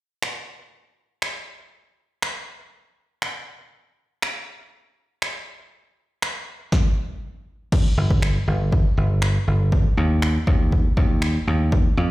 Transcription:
0.23 finger snap loud
1.22 finger snap loud
2.22 finger snap loud
3.22 finger snap loud
4.22 finger snap loud
5.22 finger snap loud
6.22 finger snap loud
6.72 kick loud
6.72 snare medium
7.72 kick loud
7.72 crash medium
7.97 8.37 G1 loud
8.10 kick medium
8.22 finger snap loud
8.47 8.87 G1 medium
8.72 kick medium
8.97 9.37 G1 loud
9.22 finger snap loud
9.47 9.87 G1 medium
9.72 kick loud
9.97 10.37 D#2 loud
10.22 finger snap loud
10.47 10.87 D#2 medium
10.47 kick medium
10.72 kick medium
10.97 11.37 D#2 loud
10.97 kick medium
11.22 finger snap loud
11.47 11.87 D#2 medium
11.72 kick loud
11.97 12.11 F2 loud

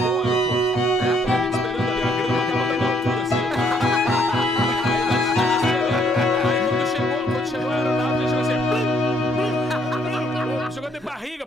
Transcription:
0.00 0.24 F#4 soft
0.00 0.24 D#5 soft
0.24 0.32 B2 soft
0.24 0.50 F#4 soft
0.24 0.50 D#5 soft
0.24 0.75 B5 medium
0.50 0.58 B2 soft
0.50 0.76 F#4 soft
0.50 0.75 D#5 soft
0.75 0.84 B2 soft
0.75 1.01 F#4 soft
0.75 1.01 D#5 soft
0.75 1.26 F#5 medium
1.01 1.09 B2 soft
1.01 1.27 F#4 soft
1.01 1.26 D#5 soft
1.27 1.35 B2 soft
1.27 1.52 E4 soft
1.27 1.52 G4 soft
1.27 1.36 G5 medium
1.52 1.61 B2 soft
1.52 1.77 E4 soft
1.52 1.76 G4 soft
1.52 1.61 E5 soft
1.77 1.86 B2 soft
1.77 2.02 E4 soft
1.77 2.02 G4 soft
1.77 3.02 B4 medium
2.02 2.11 B2 soft
2.02 2.27 E4 soft
2.02 2.27 G4 soft
2.28 2.36 B2 soft
2.28 2.53 E4 soft
2.28 2.52 G4 soft
2.53 2.62 B2 soft
2.53 2.78 E4 soft
2.53 2.78 G4 soft
2.79 2.87 B2 soft
2.79 3.04 E4 soft
2.79 3.04 G4 soft
3.04 3.13 B2 soft
3.04 3.30 E4 soft
3.04 3.29 G4 soft
3.30 3.38 B2 medium
3.30 3.55 E4 soft
3.30 3.54 G#4 soft
3.30 3.39 E5 medium
3.55 3.64 B2 soft
3.55 3.80 E4 soft
3.55 3.80 G#4 soft
3.55 3.82 F#5 medium
3.81 3.90 B2 soft
3.81 4.06 E4 soft
3.81 4.05 G#4 soft
3.81 4.07 G#5 medium
4.06 4.16 B2 soft
4.06 4.31 E4 soft
4.06 4.31 G#4 soft
4.06 4.32 A#5 medium
4.31 4.41 B2 soft
4.31 4.57 E4 soft
4.31 4.57 G#4 soft
4.31 4.83 B5 medium
4.58 4.66 B2 soft
4.58 4.83 E4 soft
4.58 4.83 G#4 soft
4.84 4.92 B2 soft
4.84 5.09 E4 soft
4.84 5.09 G#4 soft
4.84 5.37 G#5 medium
5.09 5.18 B2 soft
5.09 5.35 E4 soft
5.09 5.35 G#4 soft
5.35 5.44 B2 soft
5.35 5.62 E4 soft
5.35 5.62 F#4 soft
5.35 5.62 A#5 medium
5.62 5.70 B2 soft
5.62 5.89 E4 soft
5.62 5.89 F#4 soft
5.62 5.70 F#5 medium
5.81 5.89 D#5 soft
5.88 5.97 B2 soft
5.88 6.16 E4 soft
5.88 6.16 F#4 soft
5.88 7.25 C#5 medium
6.16 6.24 B2 soft
6.16 6.43 E4 soft
6.16 6.42 F#4 soft
6.43 6.51 B2 soft
6.43 6.70 E4 soft
6.43 6.70 F#4 soft
6.71 6.79 B2 soft
6.71 6.97 E4 soft
6.71 6.98 F#4 soft
6.98 7.06 B2 soft
6.98 7.25 E4 soft
6.98 7.26 F#4 soft
7.27 7.35 B2 soft
7.27 7.54 E4 soft
7.27 7.54 F#4 soft
7.54 10.58 B2 soft
7.54 10.58 D#4 soft
7.54 10.58 F#4 soft
7.54 10.58 D#5 soft

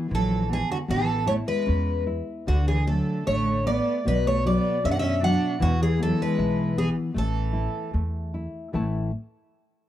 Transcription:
0.10 0.61 A#1 medium
0.10 0.48 E3 medium
0.10 0.46 F#3 medium
0.15 0.48 A4 medium
0.49 0.67 E3 medium
0.49 0.87 B3 medium
0.49 0.71 G#4 medium
0.69 0.78 D3 medium
0.69 0.77 F#4 medium
0.88 1.40 A1 medium
0.88 1.24 E3 medium
0.88 2.43 B3 medium
0.88 1.27 A4 medium
1.26 1.37 A3 medium
1.26 1.65 E4 soft
1.26 1.33 C#5 medium
1.47 2.03 G#3 medium
1.47 2.03 B4 medium
1.66 2.20 E2 medium
1.66 2.05 C#4 soft
2.07 2.45 E4 soft
2.47 2.99 D2 medium
2.47 3.26 D3 medium
2.47 2.65 D3 medium
2.47 2.66 F#4 medium
2.67 2.85 E3 medium
2.67 2.87 G#4 medium
2.87 3.24 F#3 medium
2.87 3.25 A3 soft
2.87 3.28 A4 medium
3.27 3.79 A1 medium
3.27 3.65 D3 medium
3.27 3.64 A3 medium
3.27 3.66 C#5 medium
3.66 4.05 A3 soft
3.66 4.03 B3 medium
3.66 4.07 D5 medium
4.05 4.57 B1 medium
4.05 5.57 B2 medium
4.05 4.24 F#3 medium
4.05 4.25 B4 medium
4.26 4.44 A3 medium
4.26 4.45 C#5 medium
4.45 4.83 F#3 soft
4.45 4.81 B3 medium
4.45 4.85 D5 medium
4.84 5.35 F#2 medium
4.84 4.90 C#4 medium
4.84 5.21 D4 medium
4.84 4.91 E5 loud
4.91 4.97 D4 medium
4.91 4.98 F#5 medium
4.99 5.22 C#4 medium
4.99 5.22 E5 loud
5.23 5.60 F#3 medium
5.23 5.59 D4 medium
5.23 5.63 F#5 loud
5.60 6.12 E2 medium
5.60 5.80 B2 medium
5.60 7.10 E3 medium
5.60 5.80 F#4 loud
5.81 5.99 E3 medium
5.81 6.00 G#4 medium
5.99 6.19 F#3 medium
5.99 6.37 B3 medium
5.99 6.21 A4 medium
6.21 6.74 G#3 medium
6.21 6.78 B4 medium
6.38 6.88 B1 medium
6.38 6.75 E4 medium
6.77 6.95 E3 medium
6.77 7.13 B3 medium
6.77 6.88 G#4 medium
7.14 7.66 A1 medium
7.14 7.89 E3 medium
7.14 7.92 A3 medium
7.14 7.90 A4 medium
7.53 7.91 E4 soft
7.93 8.46 E2 medium
7.93 8.32 A3 soft
8.34 8.73 E4 soft
8.73 9.10 A1 medium
8.73 9.10 A2 soft
8.73 9.10 E3 soft
8.73 9.10 A3 soft
8.73 9.10 E4 soft
8.73 9.11 C#5 soft
8.73 9.11 A5 medium

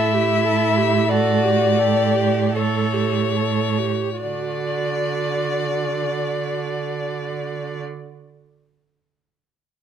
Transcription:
0.00 3.87 A2 medium
0.00 1.12 E4 medium
0.00 0.16 A4 medium
0.00 1.11 E5 medium
0.14 0.46 G4 soft
0.44 0.79 A4 soft
0.77 1.09 G4 soft
1.09 1.81 F#4 medium
1.09 1.45 A4 soft
1.09 2.58 D5 medium
1.44 1.80 G4 soft
1.79 2.56 G4 medium
1.79 2.16 A4 soft
2.15 2.52 G4 soft
2.53 2.94 A4 soft
2.53 3.37 A4 soft
2.53 4.22 C#5 medium
2.93 3.37 G4 soft
3.36 3.80 A4 soft
3.78 4.20 G4 soft
4.21 7.80 D3 soft
4.21 7.79 F#4 soft
4.21 7.79 D5 soft
4.21 7.81 D5 medium

